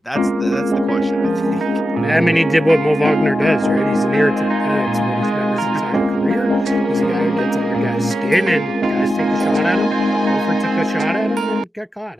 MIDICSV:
0, 0, Header, 1, 5, 480
1, 0, Start_track
1, 0, Key_signature, -5, "minor"
1, 0, Tempo, 722892
1, 106, Time_signature, 4, 2, 24, 8
1, 7729, End_track
2, 0, Start_track
2, 0, Title_t, "Violin section"
2, 0, Program_c, 0, 48
2, 107, Note_on_c, 0, 68, 62
2, 108, Note_on_c, 0, 58, 65
2, 108, Note_on_c, 0, 70, 71
2, 2007, Note_off_c, 0, 68, 0
2, 2007, Note_off_c, 0, 70, 0
2, 2008, Note_off_c, 0, 58, 0
2, 2028, Note_on_c, 0, 65, 71
2, 2029, Note_on_c, 0, 75, 66
2, 2031, Note_on_c, 0, 80, 78
2, 3928, Note_off_c, 0, 65, 0
2, 3928, Note_off_c, 0, 75, 0
2, 3929, Note_off_c, 0, 80, 0
2, 3951, Note_on_c, 0, 58, 74
2, 3951, Note_on_c, 0, 68, 66
2, 3955, Note_on_c, 0, 70, 76
2, 5849, Note_off_c, 0, 58, 0
2, 5849, Note_off_c, 0, 68, 0
2, 5851, Note_off_c, 0, 70, 0
2, 5867, Note_on_c, 0, 65, 73
2, 5868, Note_on_c, 0, 75, 66
2, 5869, Note_on_c, 0, 80, 85
2, 7729, Note_off_c, 0, 65, 0
2, 7729, Note_off_c, 0, 75, 0
2, 7729, Note_off_c, 0, 80, 0
2, 7729, End_track
3, 0, Start_track
3, 0, Title_t, "Tine electric piano"
3, 0, Program_c, 1, 4
3, 101, Note_on_c, 1, 56, 70
3, 107, Note_on_c, 1, 60, 64
3, 111, Note_on_c, 1, 61, 63
3, 119, Note_on_c, 1, 65, 83
3, 236, Control_c, 1, 64, 127
3, 452, Note_off_c, 1, 56, 0
3, 454, Note_off_c, 1, 60, 0
3, 456, Note_off_c, 1, 61, 0
3, 461, Note_off_c, 1, 65, 0
3, 475, Note_on_c, 1, 56, 65
3, 486, Note_on_c, 1, 60, 61
3, 487, Note_on_c, 1, 61, 59
3, 493, Note_on_c, 1, 70, 75
3, 567, Note_off_c, 1, 56, 0
3, 573, Note_off_c, 1, 60, 0
3, 574, Note_off_c, 1, 61, 0
3, 576, Note_off_c, 1, 70, 0
3, 2018, Note_on_c, 1, 56, 74
3, 2024, Note_on_c, 1, 60, 67
3, 2028, Note_on_c, 1, 63, 69
3, 2033, Control_c, 1, 64, 0
3, 2033, Note_on_c, 1, 65, 83
3, 2162, Control_c, 1, 64, 127
3, 2370, Note_off_c, 1, 56, 0
3, 2373, Note_off_c, 1, 60, 0
3, 2375, Note_off_c, 1, 63, 0
3, 2378, Note_off_c, 1, 65, 0
3, 2403, Note_on_c, 1, 56, 70
3, 2405, Note_on_c, 1, 60, 63
3, 2413, Note_on_c, 1, 63, 59
3, 2420, Note_on_c, 1, 70, 74
3, 2492, Note_off_c, 1, 56, 0
3, 2493, Note_off_c, 1, 60, 0
3, 2497, Note_off_c, 1, 63, 0
3, 2500, Note_off_c, 1, 70, 0
3, 3939, Note_on_c, 1, 56, 76
3, 3944, Note_on_c, 1, 60, 69
3, 3948, Note_on_c, 1, 61, 70
3, 3955, Control_c, 1, 64, 0
3, 3955, Note_on_c, 1, 65, 81
3, 4082, Control_c, 1, 64, 127
3, 4290, Note_off_c, 1, 56, 0
3, 4293, Note_off_c, 1, 60, 0
3, 4295, Note_off_c, 1, 61, 0
3, 4298, Note_off_c, 1, 65, 0
3, 4316, Note_on_c, 1, 56, 70
3, 4323, Note_on_c, 1, 60, 60
3, 4327, Note_on_c, 1, 61, 64
3, 4335, Note_on_c, 1, 70, 79
3, 4408, Note_off_c, 1, 56, 0
3, 4411, Note_off_c, 1, 60, 0
3, 4413, Note_off_c, 1, 61, 0
3, 4418, Note_off_c, 1, 70, 0
3, 5857, Note_on_c, 1, 56, 74
3, 5862, Note_on_c, 1, 60, 69
3, 5867, Note_on_c, 1, 63, 67
3, 5873, Control_c, 1, 64, 0
3, 5874, Note_on_c, 1, 65, 85
3, 5978, Control_c, 1, 64, 127
3, 6210, Note_off_c, 1, 56, 0
3, 6212, Note_off_c, 1, 60, 0
3, 6215, Note_off_c, 1, 63, 0
3, 6218, Note_off_c, 1, 65, 0
3, 6241, Note_on_c, 1, 56, 70
3, 6245, Note_on_c, 1, 60, 69
3, 6254, Note_on_c, 1, 63, 65
3, 6257, Note_on_c, 1, 70, 77
3, 6330, Note_off_c, 1, 56, 0
3, 6332, Note_off_c, 1, 60, 0
3, 6337, Note_off_c, 1, 63, 0
3, 6338, Note_off_c, 1, 70, 0
3, 7729, End_track
4, 0, Start_track
4, 0, Title_t, "Clean electric guitar"
4, 0, Program_c, 2, 27
4, 103, Note_on_c, 2, 58, 71
4, 261, Note_off_c, 2, 58, 0
4, 346, Note_on_c, 2, 58, 65
4, 566, Note_off_c, 2, 58, 0
4, 587, Note_on_c, 2, 61, 69
4, 817, Note_off_c, 2, 61, 0
4, 825, Note_on_c, 2, 53, 69
4, 1055, Note_off_c, 2, 53, 0
4, 1069, Note_on_c, 2, 63, 72
4, 1288, Note_off_c, 2, 63, 0
4, 1305, Note_on_c, 2, 46, 89
4, 1535, Note_off_c, 2, 46, 0
4, 1545, Note_on_c, 2, 61, 68
4, 1775, Note_off_c, 2, 61, 0
4, 1788, Note_on_c, 2, 65, 71
4, 2007, Note_off_c, 2, 65, 0
4, 2026, Note_on_c, 2, 65, 70
4, 2182, Note_off_c, 2, 65, 0
4, 2269, Note_on_c, 2, 58, 68
4, 2488, Note_off_c, 2, 58, 0
4, 2505, Note_on_c, 2, 58, 68
4, 2735, Note_off_c, 2, 58, 0
4, 2748, Note_on_c, 2, 60, 92
4, 2977, Note_off_c, 2, 60, 0
4, 2990, Note_on_c, 2, 63, 70
4, 3208, Note_off_c, 2, 63, 0
4, 3228, Note_on_c, 2, 46, 90
4, 3457, Note_off_c, 2, 46, 0
4, 3471, Note_on_c, 2, 56, 68
4, 3699, Note_off_c, 2, 56, 0
4, 3707, Note_on_c, 2, 70, 96
4, 3927, Note_off_c, 2, 70, 0
4, 3945, Note_on_c, 2, 58, 70
4, 4101, Note_off_c, 2, 58, 0
4, 4187, Note_on_c, 2, 58, 66
4, 4407, Note_off_c, 2, 58, 0
4, 4425, Note_on_c, 2, 61, 73
4, 4656, Note_off_c, 2, 61, 0
4, 4664, Note_on_c, 2, 53, 66
4, 4895, Note_off_c, 2, 53, 0
4, 4903, Note_on_c, 2, 63, 73
4, 5125, Note_off_c, 2, 63, 0
4, 5144, Note_on_c, 2, 46, 91
4, 5375, Note_off_c, 2, 46, 0
4, 5382, Note_on_c, 2, 61, 69
4, 5614, Note_off_c, 2, 61, 0
4, 5620, Note_on_c, 2, 65, 74
4, 5843, Note_off_c, 2, 65, 0
4, 5862, Note_on_c, 2, 65, 75
4, 6020, Note_off_c, 2, 65, 0
4, 6103, Note_on_c, 2, 58, 71
4, 6325, Note_off_c, 2, 58, 0
4, 6343, Note_on_c, 2, 58, 74
4, 6575, Note_off_c, 2, 58, 0
4, 6584, Note_on_c, 2, 60, 92
4, 6815, Note_off_c, 2, 60, 0
4, 6819, Note_on_c, 2, 63, 78
4, 7043, Note_off_c, 2, 63, 0
4, 7061, Note_on_c, 2, 60, 73
4, 7284, Note_off_c, 2, 60, 0
4, 7304, Note_on_c, 2, 60, 71
4, 7525, Note_off_c, 2, 60, 0
4, 7548, Note_on_c, 2, 70, 77
4, 7729, Note_off_c, 2, 70, 0
4, 7729, End_track
5, 0, Start_track
5, 0, Title_t, "Drums"
5, 4421, Note_on_c, 9, 82, 78
5, 4488, Note_off_c, 9, 82, 0
5, 5382, Note_on_c, 9, 82, 69
5, 5449, Note_off_c, 9, 82, 0
5, 5526, Note_on_c, 9, 81, 70
5, 5592, Note_off_c, 9, 81, 0
5, 6243, Note_on_c, 9, 81, 71
5, 6310, Note_off_c, 9, 81, 0
5, 6340, Note_on_c, 9, 82, 74
5, 6406, Note_off_c, 9, 82, 0
5, 7302, Note_on_c, 9, 82, 70
5, 7369, Note_off_c, 9, 82, 0
5, 7547, Note_on_c, 9, 81, 76
5, 7614, Note_off_c, 9, 81, 0
5, 7729, End_track
0, 0, End_of_file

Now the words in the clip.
That's the, that's the question, I think. I mean, he did what Mo Wagner does, right? He's an irritant. That's what he's been his entire career. He's a guy who gets under guys' skin and guys take a shot at him. Horford took a shot at him and got caught.